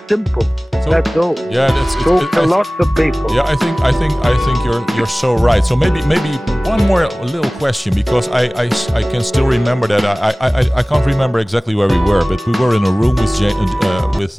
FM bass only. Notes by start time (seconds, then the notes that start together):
1.69 E1
2.82 G1
3.92 F#1
4.24 G1
5.37 A1
6.47 E1
11.90 E1
13.03 G1
14.13 F#1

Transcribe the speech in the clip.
simple. So that's all. Yeah, that's it's, talk it, to lots of people. Yeah, I think I think I think you're you're so right. So maybe maybe one more little question because I I, I can still remember that I, I I can't remember exactly where we were, but we were in a room with uh, with